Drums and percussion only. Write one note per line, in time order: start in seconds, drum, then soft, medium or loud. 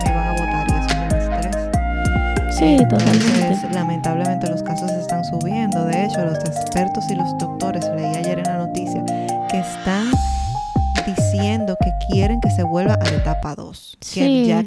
0.01 closed hi-hat medium
0.06 closed hi-hat medium
0.37 closed hi-hat medium
0.69 closed hi-hat medium
0.89 clap loud
0.89 closed hi-hat medium
1.10 closed hi-hat medium
1.42 closed hi-hat medium
1.53 closed hi-hat medium
1.74 closed hi-hat medium
2.05 closed hi-hat medium
2.36 cross-stick loud
2.36 closed hi-hat medium
2.57 closed hi-hat medium
2.78 closed hi-hat medium
2.99 snare medium
3.06 snare medium
3.06 closed hi-hat medium
3.13 snare medium
3.20 snare medium
3.20 closed hi-hat soft
3.20 open hi-hat medium
3.26 snare loud
3.26 closed hi-hat medium
3.31 snare loud
3.31 closed hi-hat medium
3.36 closed hi-hat medium
3.41 closed hi-hat medium
3.73 closed hi-hat medium
4.04 closed hi-hat medium
4.25 closed hi-hat medium
4.46 closed hi-hat medium
4.78 closed hi-hat medium
4.88 closed hi-hat medium
5.09 closed hi-hat medium
5.41 closed hi-hat medium
5.72 closed hi-hat medium
5.93 closed hi-hat medium
6.14 closed hi-hat medium
6.46 closed hi-hat medium
6.56 closed hi-hat soft
6.61 closed hi-hat medium
6.67 closed hi-hat medium
6.72 closed hi-hat medium
6.77 closed hi-hat medium
7.09 closed hi-hat medium
7.40 closed hi-hat medium
7.61 closed hi-hat medium
7.82 closed hi-hat medium
8.14 closed hi-hat medium
8.24 closed hi-hat medium
8.45 closed hi-hat medium
8.77 closed hi-hat medium
9.08 closed hi-hat medium
9.29 closed hi-hat medium
9.50 closed hi-hat medium
10.13 crash loud
10.97 clap loud
13.06 clap loud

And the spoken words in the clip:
me iban a votar y eso es un estrés. Sí, totalmente. Entonces, lamentablemente los casos están subiendo. De hecho, los expertos y los doctores, leí ayer en la noticia, que están diciendo que quieren que se vuelva a la etapa 2, que ya Sí.